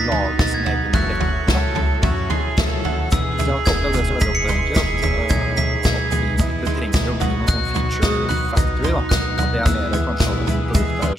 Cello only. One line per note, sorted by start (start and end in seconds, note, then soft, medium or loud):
0.00 0.96 D#4 loud
0.94 1.50 F#4 loud
1.48 2.03 A4 loud
2.03 2.32 F#4 loud
2.31 2.59 G#4 loud
2.58 3.14 A4 loud
3.12 6.38 G#4 loud
6.39 6.90 E4 loud
6.93 7.21 E4 loud
7.20 8.58 F#4 loud
8.57 9.68 D#4 loud
9.66 10.21 E4 loud
10.21 10.65 E4 loud
10.68 10.76 G4 medium
10.75 11.14 G#4 loud